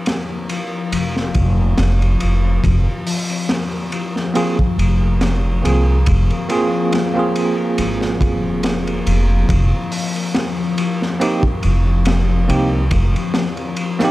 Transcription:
0.00 0.48 F3 medium
0.00 0.29 A#3 medium
0.00 1.15 C4 medium
0.06 snare loud
0.06 ride medium
0.29 1.58 A#3 medium
0.49 0.91 F3 medium
0.49 ride medium
0.92 1.31 F1 medium
0.92 1.77 F3 medium
0.92 ride medium
1.15 2.44 C4 medium
1.15 snare soft
1.34 1.78 F1 medium
1.34 kick medium
1.34 ride medium
1.58 3.73 A#3 medium
1.78 2.17 F1 medium
1.78 2.20 F3 medium
1.78 snare loud
1.78 ride medium
2.02 ride soft
2.20 2.60 F1 medium
2.20 2.63 F3 medium
2.20 ride medium
2.45 3.30 C4 medium
2.64 2.84 F1 medium
2.64 3.05 F3 medium
2.64 kick medium
2.64 ride medium
3.07 3.91 F3 medium
3.07 open hi-hat medium
3.30 4.58 C4 medium
3.30 ride soft
3.49 snare loud
3.49 ride medium
3.73 5.02 A#3 medium
3.92 4.34 F3 medium
3.92 ride medium
4.16 snare soft
4.34 5.20 F3 medium
4.34 4.55 A#3 medium
4.34 4.56 C4 medium
4.34 4.56 F4 medium
4.34 4.57 G#4 medium
4.34 ride medium
4.59 5.87 C4 medium
4.59 kick medium
4.78 5.60 F1 medium
4.78 ride medium
5.02 6.30 A#3 medium
5.21 5.63 F3 medium
5.21 snare loud
5.21 ride medium
5.62 6.02 C2 medium
5.62 6.49 F3 medium
5.62 5.94 A#3 medium
5.62 5.95 C4 medium
5.62 5.95 F4 medium
5.62 5.96 G#4 medium
5.62 ride medium
5.87 7.16 C4 medium
6.06 6.28 F1 loud
6.06 kick loud
6.06 ride medium
6.30 7.59 A#3 medium
6.30 ride soft
6.48 6.91 F3 medium
6.48 7.10 A#3 medium
6.48 7.10 C4 medium
6.48 7.11 F4 medium
6.48 7.11 G#4 medium
6.48 ride medium
6.93 7.77 F3 medium
6.93 snare loud
6.93 ride medium
7.13 9.46 A#3 medium
7.13 9.47 C4 medium
7.13 8.44 C4 medium
7.13 9.48 F4 medium
7.19 9.49 G#4 medium
7.36 ride medium
7.59 8.87 A#3 medium
7.78 8.21 G#1 medium
7.78 8.19 F3 medium
7.78 ride medium
8.01 snare medium
8.20 9.03 F1 medium
8.20 9.05 F3 medium
8.20 kick medium
8.20 ride medium
8.44 9.72 C4 medium
8.63 snare loud
8.63 ride medium
8.87 10.15 A#3 medium
8.87 ride soft
9.06 9.45 F1 medium
9.06 9.47 F3 medium
9.06 ride medium
9.49 9.70 F1 medium
9.49 10.33 F3 medium
9.49 kick loud
9.49 ride medium
9.72 11.00 C4 medium
9.92 open hi-hat medium
10.15 11.43 A#3 medium
10.15 ride soft
10.34 10.76 F3 medium
10.34 snare loud
10.34 ride medium
10.78 11.62 F3 medium
10.78 ride medium
11.01 12.29 C4 medium
11.01 snare soft
11.20 11.41 A#3 medium
11.20 11.42 C4 medium
11.20 11.42 D#4 medium
11.20 11.42 G4 medium
11.20 ride medium
11.43 12.72 A#3 medium
11.43 kick medium
11.63 12.46 F1 medium
11.63 12.05 F3 medium
11.63 ride medium
12.05 12.91 F3 medium
12.05 snare loud
12.05 ride medium
12.29 13.58 C4 medium
12.48 12.87 C2 medium
12.48 12.80 A#3 medium
12.48 12.81 C4 medium
12.48 12.81 D#4 medium
12.48 12.82 G4 medium
12.48 ride medium
12.72 14.01 A#3 medium
12.91 13.12 F1 loud
12.91 13.34 F3 medium
12.91 kick medium
12.91 ride medium
13.16 ride soft
13.34 14.10 F3 medium
13.34 snare loud
13.34 ride medium
13.57 14.10 C4 medium
13.57 ride soft
13.77 ride medium
13.99 14.10 A#3 medium
13.99 14.10 C4 medium
13.99 14.10 D#4 medium
13.99 snare medium
13.99 ride medium
14.05 14.10 G4 medium

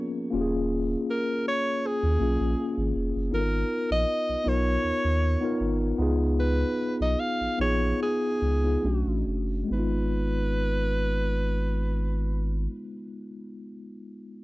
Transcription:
0.00 0.31 A#3 medium
0.00 0.35 B3 medium
0.00 0.32 C#4 medium
0.00 0.33 F4 medium
0.00 0.35 A#4 medium
0.31 0.95 D#1 loud
0.31 1.37 A#3 medium
0.31 1.37 C#4 medium
0.31 1.38 F4 medium
0.35 0.41 G4 medium
0.41 1.42 G#4 loud
1.10 1.44 A#4 medium
1.48 1.88 C#5 loud
1.87 2.97 G#4 medium
2.03 2.17 D#2 loud
2.19 2.37 B1 medium
2.19 2.98 A#3 medium
2.19 2.99 C#4 medium
2.19 3.00 F4 medium
2.19 3.00 G#4 medium
2.40 2.55 A#1 medium
2.78 2.92 G#1 loud
2.96 3.12 F1 loud
3.16 3.30 F#1 medium
3.31 3.64 G#1 loud
3.31 4.10 B3 medium
3.31 4.11 D#4 medium
3.31 4.12 F4 medium
3.31 3.41 A4 medium
3.31 3.87 A#4 loud
3.41 4.16 A#4 medium
3.91 4.05 A#1 medium
3.91 4.50 D#5 loud
4.29 4.36 B1 soft
4.44 4.77 B1 medium
4.44 5.12 B3 medium
4.44 5.12 D#4 medium
4.44 5.13 F4 medium
4.44 5.13 A#4 medium
4.48 6.01 C#5 loud
4.84 4.92 D#2 soft
5.05 5.36 D#2 medium
5.41 5.97 B3 medium
5.41 5.98 D#4 medium
5.41 6.00 F4 medium
5.41 6.00 A#4 medium
5.61 5.93 G#1 medium
5.98 6.64 C#2 loud
5.98 7.26 B3 medium
5.98 7.27 D#4 medium
5.98 7.28 F4 medium
5.98 7.28 G#4 loud
6.39 6.96 B4 loud
7.00 7.15 B1 medium
7.00 7.21 D#5 medium
7.20 7.60 F5 loud
7.41 7.48 A#1 soft
7.58 7.93 A#1 medium
7.58 8.31 B3 medium
7.58 8.32 D#4 medium
7.58 8.32 F4 medium
7.58 7.98 C#5 loud
7.62 8.33 G#4 medium
8.02 9.24 G#4 medium
8.42 8.77 C#2 medium
8.63 8.83 B3 medium
8.63 8.84 D#4 medium
8.63 8.84 F4 medium
8.63 8.85 G#4 medium
8.83 9.03 B1 loud
8.83 9.54 A3 medium
8.83 9.54 C#4 medium
8.83 9.55 D4 medium
8.83 9.56 F#4 medium
9.07 9.23 A1 loud
9.27 9.63 F#1 medium
9.64 12.60 G#3 medium
9.68 12.67 G#1 loud
9.68 12.65 B3 medium
9.73 12.71 D#4 medium
9.73 12.69 B4 loud
9.78 12.75 F4 medium

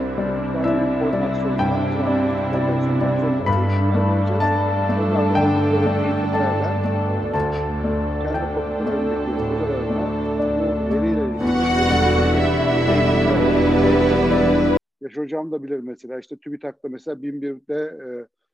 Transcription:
0.00 1.56 C2 soft
0.00 3.43 C3 soft
0.00 3.43 D4 soft
0.00 3.43 E4 soft
0.00 0.61 C5 soft
0.18 0.62 G3 soft
0.18 0.62 D5 soft
0.64 1.09 E4 soft
0.64 1.09 D5 soft
0.64 1.55 E5 soft
1.13 1.56 G3 soft
1.13 1.56 D5 soft
1.59 2.34 G2 soft
1.59 3.43 G5 medium
2.07 2.49 G3 soft
2.07 2.49 D5 soft
2.53 2.96 E4 soft
2.53 2.96 D5 soft
3.01 3.44 G3 soft
3.01 3.44 D5 soft
3.46 7.30 G2 soft
3.46 5.32 G2 soft
3.46 7.30 D4 soft
3.46 7.30 A4 soft
3.46 4.37 B5 medium
3.94 4.37 A3 soft
3.94 4.37 D5 soft
4.40 4.85 D4 soft
4.40 4.85 D5 soft
4.40 5.31 A5 medium
4.89 5.32 A3 soft
4.89 5.32 D5 soft
5.35 6.14 D3 soft
5.35 6.29 G5 medium
5.85 6.30 A3 soft
5.85 6.30 D5 soft
6.33 6.80 D4 soft
6.33 6.80 D5 soft
6.33 7.30 A5 soft
6.84 7.30 A3 soft
6.84 7.31 D5 soft
7.33 11.16 D2 soft
7.33 9.35 D2 soft
7.33 11.17 D4 soft
7.33 11.17 A4 soft
7.33 8.31 A5 soft
7.84 8.31 A3 soft
7.84 8.31 D5 soft
8.34 8.82 D4 soft
8.34 8.82 D5 soft
8.34 10.86 G5 soft
8.86 9.34 A3 soft
8.86 9.35 D5 soft
9.38 10.20 A2 soft
9.89 10.36 A3 soft
9.89 10.36 D5 soft
10.39 10.86 D4 soft
10.39 10.87 D5 soft
10.90 11.37 A3 soft
10.90 11.37 D5 soft
11.40 14.77 E1 soft
11.40 13.32 E2 soft
11.40 14.77 E2 soft
11.40 14.77 G3 soft
11.40 14.77 D4 soft
11.40 14.77 E4 soft
11.40 12.37 F#4 soft
11.40 11.87 B4 soft
11.40 12.35 F#5 medium
11.90 12.35 G3 soft
11.90 12.40 A4 soft
11.90 12.35 D5 soft
12.38 12.84 E4 soft
12.38 13.36 E4 soft
12.38 12.88 G4 soft
12.38 12.84 D5 soft
12.38 13.36 E5 soft
12.86 13.32 G3 soft
12.86 13.36 A4 soft
12.86 13.32 D5 soft
13.34 14.12 B2 soft
13.34 14.77 B3 medium
13.34 14.33 G4 soft
13.34 14.77 B4 medium
13.83 14.28 G3 soft
13.83 14.28 D5 soft
14.31 14.76 E4 soft
14.31 14.77 B4 soft
14.31 14.76 D5 soft

